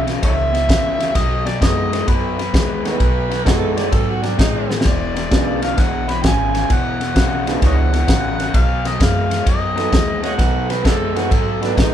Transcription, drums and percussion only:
0.07 snare soft
0.07 ride medium
0.23 kick medium
0.23 ride medium
0.55 snare soft
0.55 ride medium
0.69 kick medium
0.69 snare loud
0.69 ride medium
1.00 snare soft
1.00 ride medium
1.15 kick medium
1.15 snare soft
1.15 ride medium
1.46 snare soft
1.46 ride medium
1.62 kick medium
1.62 snare medium
1.62 ride medium
1.93 snare soft
1.93 ride medium
2.08 kick medium
2.08 ride medium
2.39 snare soft
2.39 ride medium
2.54 kick medium
2.54 snare loud
2.54 ride medium
2.85 snare soft
2.85 ride medium
3.00 kick medium
3.00 ride medium
3.31 snare soft
3.31 ride medium
3.46 kick medium
3.46 snare medium
3.46 ride medium
3.77 snare soft
3.77 ride medium
3.92 kick medium
3.92 ride medium
4.23 snare soft
4.23 ride soft
4.39 kick medium
4.39 snare loud
4.39 ride medium
4.71 snare medium
4.81 snare medium
4.85 kick medium
4.85 snare soft
4.85 ride medium
5.16 snare soft
5.16 ride medium
5.31 kick medium
5.31 snare medium
5.31 ride medium
5.62 snare soft
5.62 ride medium
5.78 kick medium
5.78 snare soft
5.78 ride medium
6.09 snare soft
6.09 ride medium
6.24 kick medium
6.24 snare loud
6.24 ride medium
6.55 snare soft
6.55 ride medium
6.70 kick medium
6.70 ride medium
7.01 snare soft
7.01 ride medium
7.16 kick medium
7.16 snare loud
7.16 ride medium
7.47 snare soft
7.47 ride medium
7.62 kick medium
7.62 snare soft
7.62 ride medium
7.94 snare soft
7.94 ride medium
8.08 kick medium
8.08 snare medium
8.08 ride medium
8.40 snare soft
8.40 ride medium
8.54 kick medium
8.54 ride medium
8.85 snare soft
8.85 ride medium
9.00 kick medium
9.00 snare medium
9.00 ride medium
9.31 snare soft
9.31 ride medium
9.47 kick medium
9.47 ride medium
9.78 snare soft
9.78 ride medium
9.93 kick medium
9.93 snare loud
9.93 ride medium
10.24 snare soft
10.24 ride medium
10.39 kick medium
10.39 snare soft
10.39 ride medium
10.70 snare soft
10.70 ride medium
10.85 kick medium
10.85 snare medium
10.85 ride medium
11.16 snare soft
11.16 ride medium
11.31 kick medium
11.31 ride medium
11.63 snare soft
11.63 ride medium
11.77 kick medium
11.77 snare loud
11.77 ride medium

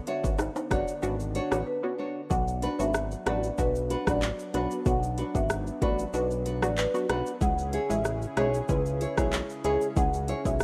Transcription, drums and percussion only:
0.07 closed hi-hat medium
0.07 shaker soft
0.24 kick loud
0.24 shaker medium
0.38 cross-stick medium
0.38 high timbale medium
0.38 shaker medium
0.56 high timbale medium
0.56 shaker medium
0.56 shaker soft
0.71 kick loud
0.71 cross-stick loud
0.71 closed hi-hat medium
0.71 shaker soft
0.71 shaker medium
0.88 shaker medium
1.02 shaker medium
1.20 shaker medium
1.35 closed hi-hat medium
1.35 shaker soft
1.35 shaker medium
1.52 cross-stick loud
1.52 shaker medium
2.30 kick loud
2.30 shaker medium
2.48 shaker medium
2.62 closed hi-hat medium
2.62 shaker soft
2.80 shaker medium
2.94 cross-stick loud
2.94 shaker medium
3.11 shaker soft
3.11 shaker medium
3.26 cross-stick loud
3.26 closed hi-hat medium
3.26 shaker soft
3.43 shaker medium
3.58 kick medium
3.58 shaker medium
3.75 shaker medium
3.90 closed hi-hat medium
3.90 shaker soft
3.90 shaker medium
4.07 kick medium
4.07 cross-stick loud
4.07 shaker medium
4.22 clap loud
4.22 shaker medium
4.39 shaker medium
4.54 closed hi-hat medium
4.54 shaker medium
4.71 shaker medium
4.86 kick loud
4.86 shaker medium
5.03 shaker medium
5.18 closed hi-hat medium
5.18 shaker soft
5.35 kick medium
5.35 shaker medium
5.50 cross-stick loud
5.50 shaker medium
5.67 shaker soft
5.67 shaker medium
5.82 kick medium
5.82 closed hi-hat medium
5.82 shaker soft
5.99 shaker medium
6.13 shaker medium
6.31 shaker medium
6.46 closed hi-hat medium
6.46 shaker soft
6.46 shaker medium
6.62 cross-stick loud
6.62 shaker medium
6.77 clap loud
6.77 shaker medium
6.94 shaker soft
6.94 shaker medium
7.09 cross-stick loud
7.09 closed hi-hat medium
7.09 shaker medium
7.26 shaker medium
7.41 kick loud
7.41 shaker medium
7.58 shaker medium
7.73 closed hi-hat medium
7.73 shaker soft
7.90 shaker medium
8.05 cross-stick medium
8.05 shaker medium
8.22 shaker soft
8.22 shaker medium
8.37 cross-stick loud
8.37 closed hi-hat medium
8.37 shaker soft
8.54 shaker medium
8.69 kick medium
8.69 shaker medium
8.86 shaker soft
8.86 shaker medium
9.01 closed hi-hat medium
9.01 shaker soft
9.01 shaker medium
9.18 kick medium
9.18 cross-stick loud
9.18 shaker medium
9.33 clap loud
9.33 shaker medium
9.49 shaker medium
9.64 closed hi-hat medium
9.64 shaker soft
9.81 shaker medium
9.96 kick loud
9.96 shaker medium
10.14 shaker medium
10.28 closed hi-hat medium
10.28 shaker soft
10.45 kick loud
10.45 shaker medium
10.60 cross-stick medium
10.60 shaker medium

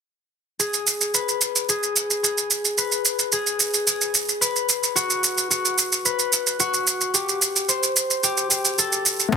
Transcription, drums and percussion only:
0.60 shaker soft
0.74 shaker soft
0.87 shaker medium
1.01 shaker soft
1.14 shaker soft
1.28 shaker soft
1.41 shaker medium
1.56 shaker soft
1.69 shaker soft
1.83 shaker soft
1.96 shaker medium
2.11 shaker soft
2.24 shaker soft
2.38 shaker soft
2.51 shaker medium
2.65 shaker soft
2.78 shaker soft
2.92 shaker soft
3.05 shaker medium
3.19 shaker soft
3.32 shaker soft
3.47 shaker soft
3.60 shaker medium
3.74 shaker soft
3.87 shaker soft
4.01 shaker soft
4.15 shaker medium
4.29 shaker soft
4.42 shaker soft
4.56 shaker soft
4.69 shaker medium
4.83 shaker soft
4.96 shaker soft
5.10 shaker soft
5.24 shaker medium
5.38 shaker soft
5.51 shaker soft
5.65 shaker soft
5.78 shaker medium
5.92 shaker soft
6.05 shaker soft
6.19 shaker soft
6.33 shaker medium
6.47 shaker soft
6.60 shaker soft
6.74 shaker soft
6.87 shaker medium
7.01 shaker soft
7.14 shaker soft
7.29 shaker soft
7.42 shaker medium
7.56 shaker soft
7.69 shaker soft
7.83 shaker soft
7.96 shaker medium
8.11 shaker soft
8.24 shaker soft
8.37 shaker soft
8.51 shaker medium
8.65 shaker soft
8.79 shaker soft
8.92 shaker soft
9.06 shaker medium
9.20 shaker soft
9.32 kick loud
9.32 shaker soft

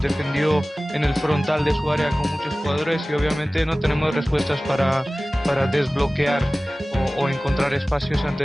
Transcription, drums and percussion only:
0.09 snare loud
0.09 tambourine medium
0.24 closed hi-hat soft
0.36 open hi-hat medium
0.51 closed hi-hat soft
0.63 closed hi-hat loud
0.77 closed hi-hat soft
0.89 closed hi-hat medium
1.04 kick loud
1.04 closed hi-hat medium
1.16 snare loud
1.16 tambourine loud
1.32 closed hi-hat soft
1.44 closed hi-hat medium
1.57 closed hi-hat soft
1.70 kick loud
1.70 closed hi-hat medium
1.97 closed hi-hat medium
2.11 kick medium
2.11 snare soft
2.11 closed hi-hat medium
2.24 snare loud
2.24 tambourine medium
2.38 closed hi-hat soft
2.51 open hi-hat medium
2.65 closed hi-hat soft
2.78 closed hi-hat loud
2.92 closed hi-hat soft
3.03 closed hi-hat medium
3.18 kick loud
3.18 closed hi-hat soft
3.30 snare loud
3.30 tambourine loud
3.58 kick loud
3.58 closed hi-hat medium
3.72 closed hi-hat soft
3.85 kick loud
3.85 closed hi-hat loud
4.12 closed hi-hat medium
4.25 kick medium
4.25 snare soft
4.25 closed hi-hat medium
4.39 snare loud
4.39 tambourine loud
4.53 closed hi-hat soft
4.65 open hi-hat medium
4.80 closed hi-hat soft
4.92 closed hi-hat loud
5.18 closed hi-hat medium
5.33 kick loud
5.33 closed hi-hat medium
5.45 snare loud
5.45 tambourine loud
5.61 closed hi-hat soft
5.73 closed hi-hat medium
5.86 closed hi-hat medium
5.99 kick loud
5.99 closed hi-hat loud
6.26 closed hi-hat medium
6.39 kick medium
6.39 snare soft
6.39 closed hi-hat soft
6.54 snare loud
6.54 tambourine loud
6.80 open hi-hat medium
6.94 kick loud
6.94 closed hi-hat soft
7.07 closed hi-hat loud
7.21 closed hi-hat soft
7.33 closed hi-hat medium
7.47 kick loud
7.47 closed hi-hat medium
7.60 snare loud
7.60 tambourine loud
7.76 closed hi-hat soft
7.87 kick loud
7.87 closed hi-hat medium
8.00 closed hi-hat soft
8.14 kick loud
8.14 closed hi-hat loud
8.28 closed hi-hat soft

